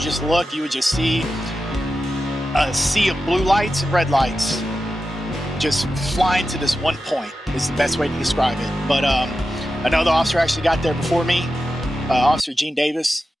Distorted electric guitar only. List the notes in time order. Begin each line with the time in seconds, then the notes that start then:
0.10 F#2 C#3
0.93 B2 F#3 B3
1.21 A2 E3 A3
1.72 C#3 G#3 C#4
2.56 F#2 C#3 F#3
3.38 E2 B2 E3
3.67 F#2 C#3
4.20 A2 E3 A3
5.31 F#2 C#3 F#3
5.85 F#2 C#3
6.14 C#2 G#2 C#3
6.67 C#2 G#2
7.48 F#2 C#3 F#3
7.77 E2 B2 E3
8.29 G#2 D#3 G#3
9.10 C#2 G#2 C#3
9.92 B2 F#3 B3
10.20 C#2 G#2
10.73 E2 B2 E3
11.83 C#2 G#2 C#3
12.37 C#2